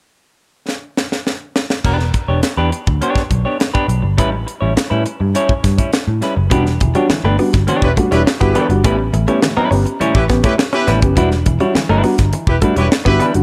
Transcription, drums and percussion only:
0.69 snare medium
0.97 snare medium
1.12 snare medium
1.27 snare medium
1.56 snare medium
1.70 snare medium
1.84 kick medium
1.84 crash medium
2.00 snare soft
2.14 kick medium
2.14 closed hi-hat medium
2.43 snare medium
2.43 closed hi-hat medium
2.72 closed hi-hat medium
2.87 kick medium
3.02 closed hi-hat medium
3.16 kick medium
3.16 snare soft
3.31 kick medium
3.31 closed hi-hat medium
3.60 snare loud
3.60 closed hi-hat medium
3.75 kick medium
3.89 closed hi-hat medium
4.18 kick medium
4.18 closed hi-hat medium
4.48 closed hi-hat medium
4.77 snare medium
4.77 closed hi-hat medium
5.06 closed hi-hat medium
5.35 closed hi-hat medium
5.49 kick medium
5.64 kick medium
5.64 snare soft
5.64 closed hi-hat medium
5.78 kick loud
5.78 closed hi-hat medium
5.93 snare loud
5.93 closed hi-hat medium
6.21 snare soft
6.21 closed hi-hat medium
6.51 kick loud
6.51 closed hi-hat loud
6.66 snare soft
6.66 closed hi-hat soft
6.80 kick medium
6.80 closed hi-hat medium
6.95 closed hi-hat soft
7.10 snare loud
7.39 open hi-hat soft
7.53 kick medium
7.53 snare soft
7.53 closed hi-hat soft
7.68 closed hi-hat medium
7.82 kick medium
7.97 kick medium
7.97 closed hi-hat medium
8.12 closed hi-hat medium
8.27 snare loud
8.41 kick medium
8.41 closed hi-hat soft
8.55 closed hi-hat medium
8.70 closed hi-hat medium
8.84 kick loud
8.84 closed hi-hat loud
9.14 closed hi-hat medium
9.28 closed hi-hat soft
9.42 snare loud
9.72 open hi-hat medium
9.86 closed hi-hat soft
10.01 closed hi-hat medium
10.15 kick medium
10.29 kick medium
10.29 snare soft
10.29 closed hi-hat medium
10.44 kick loud
10.44 closed hi-hat medium
10.59 snare loud
10.73 closed hi-hat soft
10.87 snare soft
10.87 closed hi-hat medium
11.02 kick loud
11.02 closed hi-hat soft
11.17 kick loud
11.17 closed hi-hat medium
11.31 snare soft
11.31 closed hi-hat soft
11.46 kick medium
11.46 closed hi-hat medium
11.60 closed hi-hat soft
11.75 snare medium
12.04 open hi-hat medium
12.18 kick medium
12.18 snare soft
12.18 closed hi-hat soft
12.33 closed hi-hat medium
12.47 kick medium
12.62 kick medium
12.62 closed hi-hat medium
12.76 closed hi-hat medium
12.92 snare loud
13.06 kick medium
13.20 closed hi-hat medium
13.34 closed hi-hat medium

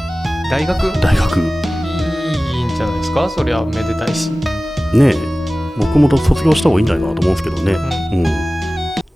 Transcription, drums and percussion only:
0.25 kick medium
0.25 closed hi-hat medium
0.59 closed hi-hat medium
0.94 kick loud
0.94 closed hi-hat medium
1.29 closed hi-hat medium
1.64 snare loud
1.64 closed hi-hat medium
1.99 kick medium
1.99 closed hi-hat medium
2.34 kick medium
2.34 closed hi-hat medium
2.69 snare soft
2.69 closed hi-hat medium
3.03 closed hi-hat medium
3.38 kick loud
3.38 closed hi-hat medium
3.73 snare soft
3.73 closed hi-hat medium
4.08 snare loud
4.08 closed hi-hat medium
4.42 kick medium
4.42 closed hi-hat medium
4.77 kick loud
4.77 closed hi-hat medium
5.12 closed hi-hat medium
5.47 closed hi-hat medium
5.82 kick medium
5.82 closed hi-hat medium
6.17 closed hi-hat medium
6.52 snare loud
6.52 closed hi-hat medium
6.87 kick medium
6.87 closed hi-hat medium
7.22 kick medium
7.22 closed hi-hat medium
7.57 closed hi-hat medium
7.92 closed hi-hat medium
8.27 kick medium
8.27 closed hi-hat medium
8.62 snare soft
8.62 closed hi-hat medium
8.97 snare loud
8.97 closed hi-hat medium

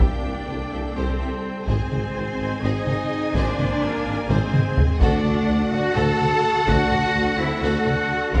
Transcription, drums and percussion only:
0.00 taiko medium
1.68 taiko medium
1.92 taiko mid soft
2.87 taiko mid soft
3.34 taiko loud
3.58 taiko mid soft
4.30 taiko mid medium
4.53 taiko mid medium
4.77 taiko low medium
5.01 taiko medium
5.25 taiko mid soft
6.20 taiko mid soft
6.68 taiko loud
6.91 taiko mid soft
7.87 taiko mid soft
8.35 taiko medium

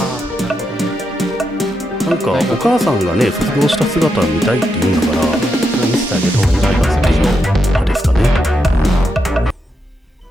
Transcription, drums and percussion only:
0.19 closed hi-hat medium
0.39 snare soft
0.39 closed hi-hat medium
0.50 low woodblock medium
0.59 closed hi-hat medium
0.79 snare medium
0.79 closed hi-hat medium
1.00 closed hi-hat soft
1.20 snare medium
1.20 closed hi-hat medium
1.40 closed hi-hat medium
1.40 low woodblock medium
1.60 snare medium
1.60 closed hi-hat medium
1.80 closed hi-hat medium
2.00 snare medium
2.00 closed hi-hat medium
2.11 low woodblock medium
2.20 closed hi-hat medium
2.41 snare medium
2.41 closed hi-hat medium
2.61 closed hi-hat medium
2.81 snare medium
2.81 closed hi-hat medium
3.01 closed hi-hat medium
3.21 snare medium
3.21 closed hi-hat medium
3.41 snare medium
3.41 closed hi-hat medium
3.61 snare medium
3.61 closed hi-hat medium
3.72 low woodblock medium
3.81 snare medium
3.81 closed hi-hat medium
4.02 snare medium
4.02 closed hi-hat medium
4.22 snare medium
4.22 closed hi-hat medium
4.42 snare medium
4.42 closed hi-hat medium
4.62 snare medium
4.62 closed hi-hat medium
4.62 low woodblock medium
4.82 snare medium
4.82 closed hi-hat medium
4.93 snare medium
5.02 snare loud
5.02 closed hi-hat medium
5.13 snare medium
5.22 snare medium
5.22 closed hi-hat medium
5.33 snare medium
5.33 low woodblock medium
5.42 snare loud
5.42 closed hi-hat medium
5.53 snare medium
5.63 snare loud
5.63 closed hi-hat medium
5.74 snare medium
5.83 snare loud
5.83 closed hi-hat soft
5.94 snare medium
6.14 snare medium
6.23 snare medium
6.34 mid tom medium
6.43 kick loud
6.43 closed hi-hat medium
6.43 crash loud
6.63 closed hi-hat medium
6.84 closed hi-hat medium
7.04 kick loud
7.04 closed hi-hat medium
7.04 low woodblock medium
7.24 snare loud
7.24 closed hi-hat medium
7.44 closed hi-hat medium
7.64 closed hi-hat medium
7.75 kick medium
7.75 low woodblock medium
7.95 closed hi-hat medium
7.95 low woodblock medium
8.00 closed hi-hat medium
8.04 kick loud
8.04 closed hi-hat medium
8.24 closed hi-hat medium
8.45 closed hi-hat medium
8.65 kick loud
8.65 closed hi-hat medium
8.65 low woodblock medium
8.85 snare loud
8.85 closed hi-hat medium
9.05 closed hi-hat medium
9.16 kick medium
9.16 low woodblock medium
9.25 closed hi-hat medium
9.36 low woodblock medium

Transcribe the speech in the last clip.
ああなるほどね。なんかお母さんがね卒業した姿見たいって言うんだから、うんそれは見せてあげた方がいいんじゃないかなっていう派ですかね。うん、